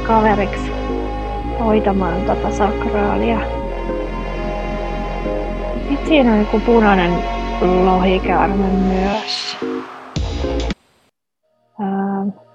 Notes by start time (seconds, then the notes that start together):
Already playing: G#1 C3 G#3 F#4 C5 F5 A#5
0.26 G#5
0.89 C4 D#4 F#4 A#4
1.43 A#1 C#3 A#3 G#4
1.52 C#5
1.71 C#4 F4 G#4 C5
2.43 A#5
3.61 F1 D#3 G#3 F4
3.88 D#4 F4 G#4 C5 D#5
3.93 G#5
5.25 D#4 F4 G#4 C5
5.79 F#1 A#3 F4 F#4
6.05 C#4 F4 G#4 A#4 A#5
6.35 F5
7.97 G#1 C3 G#3 G#4, noise sweep
8.25 C4 D#4 F#4 A#4
8.35 F#5
8.76 C6
9.62 C4 D#4 F#4 A#4
10.16 A#1 C#3 A#3 G#4, kick, closed hi-hat, crash, sub drop
10.43 A#1 C#4 F4 G#4 C5
10.60 closed hi-hat